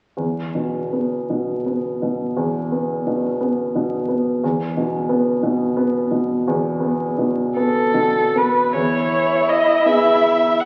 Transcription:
0.17 E2
0.55 B2
0.93 B3
1.30 B2
1.66 B3
2.02 B2
2.36 E2
2.72 B3
3.07 B2
3.41 B3
3.75 B2
4.08 B3
4.44 E2
4.77 B2
5.09 B3
5.43 B2
5.77 B3
6.11 B2
6.47 E2
6.80 B3
7.18 B2
7.56 B3 A4
7.94 B2
8.36 B3 B4
8.74 E2 E4 C#5
9.49 D#5
9.86 B3 E4 G#4 E5
10.60 F#5

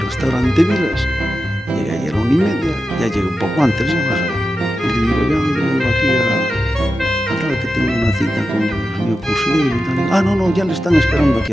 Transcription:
Already playing: C2 G4 G5
0.12 C5 C6
0.18 E3 G3 C4 E4 A#4, darbuka tek
0.22 A#5
0.32 darbuka tek
0.42 G2 G#4 G#5, darbuka tek
0.57 darbuka tek
0.69 E3 G3 C4 E4 C5 C6, darbuka tek
0.92 C2 C5 C6, darbuka tek, darbuka dum
1.07 darbuka tek
1.18 E3 G3 C4 E4, darbuka tek
1.33 darbuka tek
1.42 G2, darbuka dum
1.56 darbuka tek
1.67 E3 G3 C4 E4, darbuka tek
1.80 darbuka tek
1.90 E3 G3 C4 E4, darbuka tek
2.03 darbuka tek
2.12 F2 G4 G5, darbuka dum
2.26 darbuka tek
2.39 F3 G#3 C4 F4 A#4 A#5, darbuka tek
2.62 C2 G#4 G#5, darbuka tek
2.88 F3 G#3 C4 F4 G4 G5, darbuka tek
3.02 darbuka tek
3.10 G#4 G#5, darbuka tek, darbuka dum
3.14 F2
3.28 darbuka tek
3.37 F3 G#3 A#4 A#5, darbuka tek
3.41 C4 F4
3.59 C5 C6
3.64 C2, darbuka dum
3.88 F3 G#3 C4 F4, darbuka tek
4.10 F3 G#3 C4 F4, darbuka tek
4.29 G4 G5
4.34 F2, darbuka dum
4.47 darbuka tek
4.56 F3 G#3 A#4 A#5
4.61 C4 F4, darbuka tek
4.79 G#4 G#5
4.84 C2, darbuka tek
4.98 darbuka tek
5.04 G4 G5
5.09 F3 G#3 C4 F4, darbuka tek
5.24 darbuka tek
5.30 F2 G#4 G#5
5.36 darbuka tek, darbuka dum
5.50 darbuka tek
5.55 A#4 A#5
5.60 F3 G#3 C4 F4, darbuka tek
5.80 C2 C5 C6
5.84 darbuka dum
6.07 F3 G#3 C4 F4, darbuka tek
6.29 F3 G#3 C4 F4, darbuka tek
6.50 C2 A#4 A#5
6.55 darbuka dum
6.69 darbuka tek
6.75 E3 C#5 C#6
6.79 G3 C4 E4, darbuka tek
7.00 G2 C5 C6
7.05 darbuka tek
7.18 darbuka tek
7.27 E3 G3 A#4 A#5, darbuka tek
7.31 C4 E4
7.42 darbuka tek
7.49 C2 C5 C6
7.53 darbuka tek, darbuka dum
7.65 C5 C6, darbuka tek
7.79 E3 G3 C4 E4, darbuka tek
7.88 E5 E6
8.02 G2, darbuka dum
8.14 C5 C6
8.21 A#4 A#5 C6
8.26 E3 G3 C4 E4 C5, darbuka tek
8.37 A#4 A#5, darbuka tek
8.47 E3 G3 C4 E4, darbuka tek
8.59 C5 C6
8.70 F2 G4 G5, darbuka dum
8.86 darbuka tek
8.98 F3 G#3 C4 F4, darbuka tek
9.10 darbuka tek
9.22 C2 G#4 G#5, darbuka tek
9.48 F3 G#3 C4 F4, darbuka tek
9.59 G4 G5
9.69 F2 F4 F5, darbuka tek, darbuka dum
9.85 darbuka tek
9.97 F3 G#3 C4 F4, darbuka tek
10.21 C2, darbuka dum
10.44 F3 G#3 C4 F4, darbuka tek
10.67 F3 G#3 C4 F4, darbuka tek
10.81 darbuka tek
10.90 C2 C5 C6, darbuka dum
11.09 E5 E6
11.15 E3 G3 C4 E4 C#6, darbuka tek
11.20 C#5
11.29 C#6, darbuka tek
11.36 G2 C#5 C6
11.40 C5, darbuka tek

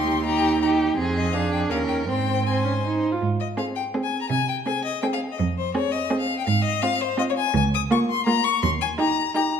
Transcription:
Already playing: D#2 D#4 G4 C6
0.25 D#4 G4 A#5
0.61 D#4 G4 A#5
0.97 F2 C4 G#4
1.16 D#5
1.33 D4 G#4 F5
1.52 G5
1.70 D#2 C#4 A#4 F5
1.88 G5
2.08 G#2 C4 C5 G5
2.46 C4 C5 G#5
2.65 C#4
2.83 D#4
3.12 F4
3.22 G#2
3.40 D#5
3.58 C4 G#4 F5
3.75 G5
3.95 C4 G#4
4.03 G#5
4.21 A#5
4.30 C3 G#5
4.49 G5
4.66 C4 G#4 G#5
4.84 D#5
5.02 C4 G#4 G5
5.13 F5
5.32 D#5
5.39 F2
5.58 C5
5.75 C4 G#4 C#5
5.92 D#5
6.10 C4 G#4
6.20 F5
6.39 G5
6.46 G#2 F5
6.64 D#5
6.82 C4 F4 F5
7.01 C5
7.18 C4 F4 D#5
7.30 C#5
7.37 G#5
7.54 C#2 G#5
7.74 D#6
7.91 A#3 F4 C#6
8.10 C6
8.26 A#3 F4 A#5
8.44 C#6
8.62 D#2 C6
8.81 G#5
8.98 D#4 G4 A#5
9.35 D#4 G4 A#5

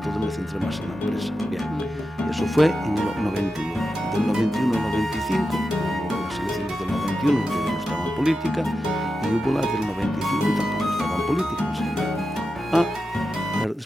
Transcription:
Already playing: F#3 C#4 D#4 A#4
0.02 D#2, high conga
0.22 muted nylon-string guitar stroke, cowbell, high conga, low conga
0.42 high conga, low conga
0.61 G#1 F#3 C#4 D#4 A#4, cowbell, high conga
0.81 F#3 C#4 D#4 A#4, cowbell, high conga
1.00 D#3 G#3 B3 D#4 A#4, cowbell, high conga
1.20 G#3 B3 D#4 A#4, high conga
1.40 cowbell, high conga
1.59 D#2, cowbell, high conga
1.79 muted nylon-string guitar stroke, cowbell, high conga
1.99 high bongo, high conga
2.18 D#2 G#3 B3 D#4 A#4, cowbell, high bongo, high conga
2.38 G#3 B3 D#4 A#4 G#5, cowbell, low bongo, high conga
2.57 D#3 F#3 C#4 D#4 A#4 F#5, cowbell, high conga
2.77 F#3 C#4 D#4 A#4, high conga
2.97 A#4 A#5, cowbell, high conga
3.16 A#1 G#5, high conga
3.36 D#4, muted nylon-string guitar stroke, cowbell, high conga, low conga
3.56 F#4 A#5, high conga, low conga
3.75 G#1 F#3 C#4 D#4 A#4 A#5, cowbell, high conga
3.95 F#3 C#4 D#4 A#4 F#5, cowbell, high conga
4.14 D#3 G#3 B3 D#4 G#4 A#4 G#5, cowbell, high conga
4.34 G#3 B3 D#4 A#4 D#5 B5, high conga
4.53 A#5, cowbell, high conga
4.72 D#2 G#4 A#5, cowbell, high conga
4.93 muted nylon-string guitar stroke, cowbell, high conga
5.12 C#2 D#4, high conga
5.31 D#2 G#3 B3 D#4 G#4 A#4, cowbell, high conga
5.51 G#3 B3 D#4 A#4 B5, cowbell, high conga
5.71 D#3 F#3 C#4 D#4 A#4 A#5, cowbell
5.90 F#3 C#4 D#4 A#4, high conga
6.10 A#4 C#6, cowbell, high conga
6.30 A#1 A#5, high conga
6.49 D#4, muted nylon-string guitar stroke, cowbell, high conga, low conga
6.69 F#4 C#6, high conga, low conga
6.88 G#1 F#3 C#4 D#4 A#4 C#6, cowbell, high conga
7.08 F#3 C#4 D#4 A#4 A#5, cowbell
7.24 D#3 G#3 G#4 C#6, cowbell, high conga
7.28 B3 D#4 A#4 B5
7.47 G#3 B3 D#4 A#4 D#5 C#6, high conga
7.66 B5, cowbell, high conga
7.86 D#2 G#4 B5, cowbell, high conga
8.05 muted nylon-string guitar stroke, cowbell, high conga
8.25 D#4, high conga
8.45 D#2 G#3 B3 D#4 G#4 A#4, cowbell, high conga
8.64 G#3 B3 D#4 A#4 A#5, cowbell, high conga
8.84 D#3 F#3 C#4 D#4 A#4 F#5, cowbell, high conga
9.04 F#3 C#4 D#4 A#4, high conga
9.23 A#4 A#5, cowbell, high conga
9.43 A#1 G#5, high conga
9.62 D#4, muted nylon-string guitar stroke, cowbell, high conga, low conga
9.82 F#4 A#5, high conga, low conga
10.01 G#1 F#3 C#4 D#4 A#4, cowbell, high conga
10.21 F#3 C#4 D#4 A#4 C#6, cowbell, high conga
10.40 D#3 G#3 B3 D#4 G#4 A#4 B5, cowbell, high conga
10.60 G#3 B3 D#4 A#4 D#5, high conga
10.80 D#6, cowbell, high conga
10.99 D#2 G#4 C#6, cowbell, high conga
11.19 muted nylon-string guitar stroke, cowbell, high conga
11.38 C#2 D#4 D#6, high conga
11.57 D#2 G#3 B3 D#4 G#4 A#4, cowbell, high conga
11.77 G#3 B3 D#4 A#4 G#5, cowbell, high conga
11.97 D#3 F#3 C#4 D#4 A#4 F#5, cowbell
12.16 F#3 C#4 D#4 A#4 G#5, high conga
12.36 A#4 A#5, cowbell, high conga
12.55 A#1 G#5, high conga
12.75 D#4, muted nylon-string guitar stroke, cowbell, high conga, low conga
12.95 F#4 A#5, high conga
13.14 G#1 F#3 C#4 D#4 A#4, cowbell, high conga
13.34 F#3 C#4 D#4 A#4 B5, cowbell
13.53 D#3 G#3 B3 D#4 G#4 A#4

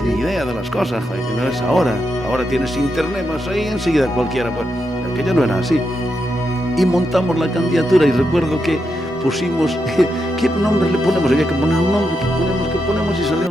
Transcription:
Already playing: C#4
0.00 B1 B2 B3 F#4 D#5 B5 D#6 F#6
1.02 F6
1.54 F#4 F#5
4.07 B1 B2 B3 F#4 D#5 G#5 B5
8.14 E1 E2 B3 G4 E5 B5 E6
9.19 G6
11.72 A5
12.21 E1 E2 B3 G4 E5 B5

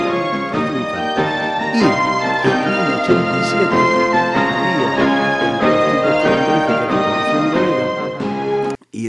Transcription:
Already playing: C#3 F3 G#3 F4 D#5 F5 D#6
0.09 C#2 G#3 F4 C#5 C#6
0.32 C#2 F3 C#4, snare
0.53 D#2 A#2 D#3 G3 D#4 G4 D#5 D#6, concert bass drum, snare, crash
0.74 D#2 G3 D#4
0.95 D#2 D#3 A#3 G5 G6
1.16 D#2 G3 D#4 G5 A5 A6, concert bass drum, snare
1.37 D#2 G3 D#4
1.59 D#2 D#3 A#3 A#5 A#6, snare
1.80 C2 C3 G3 D#4 F5 C6 C7, concert bass drum, snare
2.02 C2 G3 D#4
2.22 C2 D#3 C4 A5 A6, snare
2.44 C2 G3 D#4 D#5 G5 G6, concert bass drum, snare
2.65 C2 G3 D#4 F5 F6
2.87 C2 D#3 C4, snare
3.07 F1 F2 F3 A3 F4 F5 F6, concert bass drum, snare, crash
3.29 F1 F2 A3 F4
3.50 F1 F2 F3 C4
3.70 F1 F2 A3 F4 C5 C6 C7, concert bass drum, snare
3.92 F1 F2 A3 F4
4.12 F1 F2 F3 C4 A5 A6, snare
4.33 C#2 C#3 G#3 C#4 F4 C#5 A#5 A#6, concert bass drum, snare
4.55 C#2 C#3 G#3 F4
4.77 C#2 C#3 F3 C#4, snare
4.97 C#2 C#3 G#3 F4 G#5 G#6, concert bass drum, snare
5.19 C#2 C#3 G#3 F4
5.40 C#2 C#3 F3 C#4, snare
5.60 D#2 A#2 D#3 G3 D#4 C5 D#5 D#6, concert bass drum, snare, crash
5.82 D#2 D#3 G3 D#4
6.04 D#2 D#3 A#3 F5 F6
6.25 D#2 D#3 G3 D#4 A#4 G5 G6, concert bass drum, snare
6.47 D#2 D#3 G3 D#4
6.68 D#2 D#3 A#3 F5 F6, snare
6.89 C2 G2 C3 G3 D#4 D#5 D#6, concert bass drum, snare
7.11 C2 C3 G3 D#4 G5
7.32 C2 C3 D#3 C4 F5
7.53 G#1 G#2 F#3 D#4 C5 D#5 C6, concert bass drum, snare
7.76 G#1 G#2 F#3 D#4
7.98 G#1 G#2 D#3 C4
8.19 C#2 C#3 G#3 C#4 G#4 G#5, concert bass drum, snare, crash
8.62 F3 G#3, snare

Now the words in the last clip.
tal partido y tal. Y en el año 87 había el partido aquel en Galicia, que era Coalición Galega, Ajá y